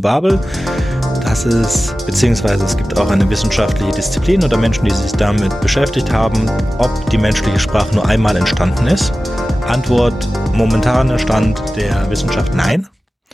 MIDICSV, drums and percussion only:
0, 0, Header, 1, 2, 480
1, 0, Start_track
1, 0, Tempo, 483871
1, 297, Time_signature, 4, 2, 24, 8
1, 12617, End_track
2, 0, Start_track
2, 0, Title_t, "Drums"
2, 297, Note_on_c, 9, 36, 112
2, 297, Note_on_c, 9, 42, 54
2, 396, Note_off_c, 9, 36, 0
2, 396, Note_off_c, 9, 42, 0
2, 422, Note_on_c, 9, 42, 25
2, 521, Note_off_c, 9, 42, 0
2, 537, Note_on_c, 9, 42, 92
2, 636, Note_off_c, 9, 42, 0
2, 662, Note_on_c, 9, 42, 53
2, 761, Note_off_c, 9, 42, 0
2, 776, Note_on_c, 9, 42, 50
2, 777, Note_on_c, 9, 36, 102
2, 876, Note_off_c, 9, 36, 0
2, 876, Note_off_c, 9, 42, 0
2, 902, Note_on_c, 9, 42, 26
2, 1001, Note_off_c, 9, 42, 0
2, 1017, Note_on_c, 9, 42, 89
2, 1116, Note_off_c, 9, 42, 0
2, 1142, Note_on_c, 9, 42, 51
2, 1241, Note_off_c, 9, 42, 0
2, 1256, Note_on_c, 9, 42, 53
2, 1257, Note_on_c, 9, 36, 109
2, 1356, Note_off_c, 9, 36, 0
2, 1356, Note_off_c, 9, 42, 0
2, 1382, Note_on_c, 9, 42, 26
2, 1481, Note_off_c, 9, 42, 0
2, 1497, Note_on_c, 9, 42, 94
2, 1596, Note_off_c, 9, 42, 0
2, 1622, Note_on_c, 9, 42, 52
2, 1721, Note_off_c, 9, 42, 0
2, 1737, Note_on_c, 9, 36, 99
2, 1737, Note_on_c, 9, 42, 52
2, 1836, Note_off_c, 9, 36, 0
2, 1836, Note_off_c, 9, 42, 0
2, 1862, Note_on_c, 9, 42, 26
2, 1961, Note_off_c, 9, 42, 0
2, 1977, Note_on_c, 9, 42, 91
2, 2076, Note_off_c, 9, 42, 0
2, 2102, Note_on_c, 9, 42, 51
2, 2201, Note_off_c, 9, 42, 0
2, 2217, Note_on_c, 9, 36, 118
2, 2217, Note_on_c, 9, 42, 52
2, 2316, Note_off_c, 9, 36, 0
2, 2316, Note_off_c, 9, 42, 0
2, 2342, Note_on_c, 9, 42, 25
2, 2441, Note_off_c, 9, 42, 0
2, 2457, Note_on_c, 9, 42, 90
2, 2556, Note_off_c, 9, 42, 0
2, 2582, Note_on_c, 9, 42, 51
2, 2681, Note_off_c, 9, 42, 0
2, 2697, Note_on_c, 9, 36, 103
2, 2697, Note_on_c, 9, 42, 49
2, 2796, Note_off_c, 9, 36, 0
2, 2796, Note_off_c, 9, 42, 0
2, 2822, Note_on_c, 9, 42, 25
2, 2921, Note_off_c, 9, 42, 0
2, 2937, Note_on_c, 9, 42, 87
2, 3036, Note_off_c, 9, 42, 0
2, 3062, Note_on_c, 9, 42, 50
2, 3161, Note_off_c, 9, 42, 0
2, 3176, Note_on_c, 9, 42, 50
2, 3177, Note_on_c, 9, 36, 118
2, 3276, Note_off_c, 9, 36, 0
2, 3276, Note_off_c, 9, 42, 0
2, 3302, Note_on_c, 9, 42, 25
2, 3401, Note_off_c, 9, 42, 0
2, 3417, Note_on_c, 9, 42, 89
2, 3516, Note_off_c, 9, 42, 0
2, 3542, Note_on_c, 9, 42, 50
2, 3641, Note_off_c, 9, 42, 0
2, 3656, Note_on_c, 9, 42, 51
2, 3657, Note_on_c, 9, 36, 105
2, 3755, Note_off_c, 9, 42, 0
2, 3756, Note_off_c, 9, 36, 0
2, 3782, Note_on_c, 9, 42, 26
2, 3881, Note_off_c, 9, 42, 0
2, 3897, Note_on_c, 9, 42, 88
2, 3996, Note_off_c, 9, 42, 0
2, 4022, Note_on_c, 9, 42, 50
2, 4121, Note_off_c, 9, 42, 0
2, 4136, Note_on_c, 9, 42, 50
2, 4137, Note_on_c, 9, 36, 117
2, 4236, Note_off_c, 9, 36, 0
2, 4236, Note_off_c, 9, 42, 0
2, 4262, Note_on_c, 9, 42, 25
2, 4361, Note_off_c, 9, 42, 0
2, 4376, Note_on_c, 9, 42, 84
2, 4475, Note_off_c, 9, 42, 0
2, 4501, Note_on_c, 9, 42, 49
2, 4601, Note_off_c, 9, 42, 0
2, 4616, Note_on_c, 9, 42, 47
2, 4617, Note_on_c, 9, 36, 104
2, 4715, Note_off_c, 9, 42, 0
2, 4716, Note_off_c, 9, 36, 0
2, 4741, Note_on_c, 9, 42, 23
2, 4841, Note_off_c, 9, 42, 0
2, 4856, Note_on_c, 9, 42, 84
2, 4955, Note_off_c, 9, 42, 0
2, 4982, Note_on_c, 9, 42, 49
2, 5081, Note_off_c, 9, 42, 0
2, 5096, Note_on_c, 9, 42, 48
2, 5097, Note_on_c, 9, 36, 118
2, 5196, Note_off_c, 9, 36, 0
2, 5196, Note_off_c, 9, 42, 0
2, 5222, Note_on_c, 9, 42, 25
2, 5321, Note_off_c, 9, 42, 0
2, 5336, Note_on_c, 9, 42, 86
2, 5436, Note_off_c, 9, 42, 0
2, 5462, Note_on_c, 9, 42, 50
2, 5561, Note_off_c, 9, 42, 0
2, 5576, Note_on_c, 9, 42, 49
2, 5577, Note_on_c, 9, 36, 107
2, 5676, Note_off_c, 9, 36, 0
2, 5676, Note_off_c, 9, 42, 0
2, 5702, Note_on_c, 9, 42, 25
2, 5801, Note_off_c, 9, 42, 0
2, 5816, Note_on_c, 9, 42, 83
2, 5915, Note_off_c, 9, 42, 0
2, 5942, Note_on_c, 9, 42, 48
2, 6041, Note_off_c, 9, 42, 0
2, 6056, Note_on_c, 9, 42, 49
2, 6057, Note_on_c, 9, 36, 120
2, 6156, Note_off_c, 9, 36, 0
2, 6156, Note_off_c, 9, 42, 0
2, 6182, Note_on_c, 9, 42, 24
2, 6281, Note_off_c, 9, 42, 0
2, 6296, Note_on_c, 9, 42, 84
2, 6396, Note_off_c, 9, 42, 0
2, 6421, Note_on_c, 9, 42, 47
2, 6520, Note_off_c, 9, 42, 0
2, 6536, Note_on_c, 9, 36, 101
2, 6536, Note_on_c, 9, 42, 46
2, 6635, Note_off_c, 9, 42, 0
2, 6636, Note_off_c, 9, 36, 0
2, 6661, Note_on_c, 9, 42, 24
2, 6760, Note_off_c, 9, 42, 0
2, 6776, Note_on_c, 9, 42, 80
2, 6875, Note_off_c, 9, 42, 0
2, 6901, Note_on_c, 9, 42, 48
2, 7000, Note_off_c, 9, 42, 0
2, 7016, Note_on_c, 9, 36, 112
2, 7016, Note_on_c, 9, 42, 48
2, 7116, Note_off_c, 9, 36, 0
2, 7116, Note_off_c, 9, 42, 0
2, 7142, Note_on_c, 9, 42, 25
2, 7241, Note_off_c, 9, 42, 0
2, 7256, Note_on_c, 9, 42, 82
2, 7355, Note_off_c, 9, 42, 0
2, 7382, Note_on_c, 9, 42, 49
2, 7481, Note_off_c, 9, 42, 0
2, 7496, Note_on_c, 9, 36, 101
2, 7497, Note_on_c, 9, 42, 48
2, 7596, Note_off_c, 9, 36, 0
2, 7596, Note_off_c, 9, 42, 0
2, 7622, Note_on_c, 9, 42, 24
2, 7721, Note_off_c, 9, 42, 0
2, 7736, Note_on_c, 9, 42, 83
2, 7836, Note_off_c, 9, 42, 0
2, 7862, Note_on_c, 9, 42, 47
2, 7961, Note_off_c, 9, 42, 0
2, 7976, Note_on_c, 9, 36, 113
2, 7977, Note_on_c, 9, 42, 49
2, 8076, Note_off_c, 9, 36, 0
2, 8076, Note_off_c, 9, 42, 0
2, 8102, Note_on_c, 9, 42, 24
2, 8202, Note_off_c, 9, 42, 0
2, 8217, Note_on_c, 9, 42, 88
2, 8316, Note_off_c, 9, 42, 0
2, 8342, Note_on_c, 9, 42, 48
2, 8441, Note_off_c, 9, 42, 0
2, 8456, Note_on_c, 9, 36, 102
2, 8457, Note_on_c, 9, 42, 47
2, 8556, Note_off_c, 9, 36, 0
2, 8556, Note_off_c, 9, 42, 0
2, 8582, Note_on_c, 9, 42, 24
2, 8681, Note_off_c, 9, 42, 0
2, 8697, Note_on_c, 9, 42, 82
2, 8796, Note_off_c, 9, 42, 0
2, 8822, Note_on_c, 9, 42, 47
2, 8921, Note_off_c, 9, 42, 0
2, 8937, Note_on_c, 9, 36, 111
2, 8937, Note_on_c, 9, 42, 48
2, 9036, Note_off_c, 9, 36, 0
2, 9036, Note_off_c, 9, 42, 0
2, 9062, Note_on_c, 9, 42, 25
2, 9162, Note_off_c, 9, 42, 0
2, 9177, Note_on_c, 9, 42, 84
2, 9276, Note_off_c, 9, 42, 0
2, 9303, Note_on_c, 9, 42, 49
2, 9402, Note_off_c, 9, 42, 0
2, 9417, Note_on_c, 9, 36, 98
2, 9417, Note_on_c, 9, 42, 47
2, 9516, Note_off_c, 9, 36, 0
2, 9517, Note_off_c, 9, 42, 0
2, 9543, Note_on_c, 9, 42, 24
2, 9642, Note_off_c, 9, 42, 0
2, 9657, Note_on_c, 9, 42, 83
2, 9757, Note_off_c, 9, 42, 0
2, 9783, Note_on_c, 9, 42, 49
2, 9882, Note_off_c, 9, 42, 0
2, 9897, Note_on_c, 9, 36, 107
2, 9897, Note_on_c, 9, 42, 52
2, 9996, Note_off_c, 9, 36, 0
2, 9996, Note_off_c, 9, 42, 0
2, 10023, Note_on_c, 9, 42, 25
2, 10122, Note_off_c, 9, 42, 0
2, 10137, Note_on_c, 9, 42, 87
2, 10237, Note_off_c, 9, 42, 0
2, 10263, Note_on_c, 9, 42, 49
2, 10363, Note_off_c, 9, 42, 0
2, 10377, Note_on_c, 9, 36, 97
2, 10378, Note_on_c, 9, 42, 50
2, 10476, Note_off_c, 9, 36, 0
2, 10477, Note_off_c, 9, 42, 0
2, 10503, Note_on_c, 9, 42, 25
2, 10603, Note_off_c, 9, 42, 0
2, 10618, Note_on_c, 9, 42, 86
2, 10717, Note_off_c, 9, 42, 0
2, 10743, Note_on_c, 9, 42, 50
2, 10842, Note_off_c, 9, 42, 0
2, 10857, Note_on_c, 9, 36, 108
2, 10858, Note_on_c, 9, 42, 50
2, 10956, Note_off_c, 9, 36, 0
2, 10957, Note_off_c, 9, 42, 0
2, 10983, Note_on_c, 9, 42, 26
2, 11082, Note_off_c, 9, 42, 0
2, 11098, Note_on_c, 9, 42, 88
2, 11197, Note_off_c, 9, 42, 0
2, 11223, Note_on_c, 9, 42, 49
2, 11322, Note_off_c, 9, 42, 0
2, 11337, Note_on_c, 9, 36, 96
2, 11338, Note_on_c, 9, 42, 50
2, 11436, Note_off_c, 9, 36, 0
2, 11437, Note_off_c, 9, 42, 0
2, 11463, Note_on_c, 9, 42, 26
2, 11563, Note_off_c, 9, 42, 0
2, 11578, Note_on_c, 9, 42, 84
2, 11677, Note_off_c, 9, 42, 0
2, 11703, Note_on_c, 9, 42, 50
2, 11802, Note_off_c, 9, 42, 0
2, 11817, Note_on_c, 9, 36, 111
2, 11818, Note_on_c, 9, 42, 55
2, 11916, Note_off_c, 9, 36, 0
2, 11917, Note_off_c, 9, 42, 0
2, 11943, Note_on_c, 9, 42, 26
2, 12042, Note_off_c, 9, 42, 0
2, 12057, Note_on_c, 9, 42, 90
2, 12156, Note_off_c, 9, 42, 0
2, 12182, Note_on_c, 9, 42, 51
2, 12282, Note_off_c, 9, 42, 0
2, 12297, Note_on_c, 9, 36, 98
2, 12297, Note_on_c, 9, 42, 52
2, 12396, Note_off_c, 9, 36, 0
2, 12397, Note_off_c, 9, 42, 0
2, 12423, Note_on_c, 9, 42, 25
2, 12522, Note_off_c, 9, 42, 0
2, 12537, Note_on_c, 9, 42, 90
2, 12617, Note_off_c, 9, 42, 0
2, 12617, End_track
0, 0, End_of_file